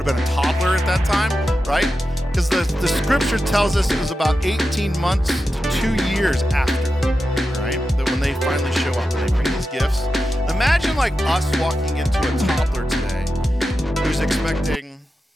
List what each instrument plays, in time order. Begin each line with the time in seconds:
Already playing: ambient pad F#4 B4 E5 A5
0.09 detuned saw bass D2, closed hi-hat, noise sweep
0.18 snare
0.26 closed hi-hat
0.44 snare, closed hi-hat
0.61 open hi-hat
0.78 closed hi-hat
0.96 kick, closed hi-hat
1.13 snare, closed hi-hat
1.30 synth stab G4 D5 G5, open hi-hat
1.48 detuned saw bass E1, synth stab E4 B4 E5, ambient pad E4, kick, closed hi-hat
1.58 ambient pad D5
1.64 ambient pad A4, closed hi-hat
1.82 snare, closed hi-hat
2.00 ambient pad G5, open hi-hat
2.17 closed hi-hat
2.34 kick, closed hi-hat
2.52 snare, closed hi-hat
2.60 kick
2.69 wobble bass G1, open hi-hat
2.86 synth stab E4 B4 E5, closed hi-hat
2.95 snare
3.04 closed hi-hat
3.21 snare, closed hi-hat
3.38 open hi-hat
3.56 closed hi-hat
3.68 wobble bass F1
3.73 kick, closed hi-hat
3.90 wobble bass D#1, snare, closed hi-hat
4.08 open hi-hat
4.25 detuned saw bass D2, synth stab D4 A4 D5, ambient pad F#4, kick, closed hi-hat
4.42 closed hi-hat
4.48 ambient pad B4
4.58 ambient pad A5, snare, closed hi-hat
4.64 ambient pad E5
4.77 open hi-hat
4.94 closed hi-hat
5.12 detuned saw bass D2, kick, closed hi-hat
5.29 snare, closed hi-hat
5.38 kick
5.46 wobble bass E1, open hi-hat
5.64 synth stab D4 A4 D5, closed hi-hat
5.73 snare
5.81 closed hi-hat
5.98 wobble bass A1, snare, closed hi-hat
6.16 open hi-hat
6.33 detuned saw bass D2, closed hi-hat
6.51 kick, closed hi-hat
6.68 snare, closed hi-hat
6.85 open hi-hat
7.03 detuned saw bass C2, synth stab C4 G4 C5, kick, closed hi-hat
7.20 closed hi-hat
7.37 snare, closed hi-hat
7.55 open hi-hat
7.72 closed hi-hat
7.89 kick, closed hi-hat
8.07 snare, closed hi-hat
8.15 kick
8.24 wobble bass E2, open hi-hat
8.41 synth stab C4 G4 C5, closed hi-hat
8.50 snare
8.59 closed hi-hat
8.76 snare, closed hi-hat
8.93 open hi-hat
9.11 closed hi-hat
9.28 kick, closed hi-hat
9.45 snare, closed hi-hat
9.63 open hi-hat
9.80 detuned saw bass G1, synth stab G4 D5 G5, kick, closed hi-hat
9.97 closed hi-hat
10.15 snare, closed hi-hat
10.32 open hi-hat
10.49 closed hi-hat
10.67 detuned saw bass G1, kick, closed hi-hat
10.84 snare, closed hi-hat
10.93 kick
11.01 detuned saw bass G1, open hi-hat
11.19 detuned saw bass D2, synth stab G4 D5 G5, closed hi-hat
11.27 snare
11.36 closed hi-hat
11.53 snare, closed hi-hat
11.71 open hi-hat
11.88 closed hi-hat
12.05 kick, closed hi-hat
12.14 synth stab G4 D5 G5
12.23 snare, closed hi-hat
12.31 high tom
12.40 open hi-hat, mid tom
12.49 snare
12.57 detuned saw bass E1, analog synth pad G3 B3 E4 B4, synth stab E4 B4 E5, ambient pad E4, kick, closed hi-hat
12.66 closed hi-hat
12.73 ambient pad A4, closed hi-hat
12.92 snare, closed hi-hat
12.96 ambient pad D5
13.09 open hi-hat
13.27 closed hi-hat
13.36 closed hi-hat
13.43 ambient pad G5, kick, closed hi-hat
13.62 snare, closed hi-hat
13.70 kick, closed hi-hat
13.79 wobble bass G1, open hi-hat
13.96 synth stab E4 B4 E5, closed hi-hat
14.05 snare, closed hi-hat
14.14 closed hi-hat
14.31 snare, closed hi-hat
14.48 open hi-hat
14.66 closed hi-hat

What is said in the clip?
have been a toddler at that time, right? Because the, the scripture tells us it was about 18 months to two years after, all right? When they finally show up and they bring these gifts. And imagine like us walking into a toddler today who's expecting,